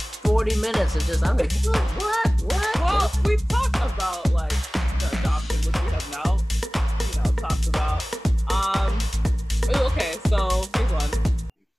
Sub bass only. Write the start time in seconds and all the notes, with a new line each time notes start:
0.25 C2
0.50 C2
0.75 C2
1.13 C2
1.50 C2
1.88 G1
2.25 C2
2.50 C2
2.75 C2
3.13 C2
3.50 C2
3.88 G1
4.25 C2
4.50 C2
4.75 C2
5.13 A1
5.50 A1
5.88 E2
6.25 A1
6.50 A1
6.75 A1
7.13 A1
7.50 A1
7.88 E2
8.25 A1
8.50 A1
8.75 A1
9.13 A1
9.50 A1
9.88 E2
10.25 A1
10.50 A1
10.75 A1
11.13 A1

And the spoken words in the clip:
forty minutes of just. I'm like, what, what, what? Well, what? we talked about like the adoption, which we have now, you know, talked about. Um, okay, so here's one.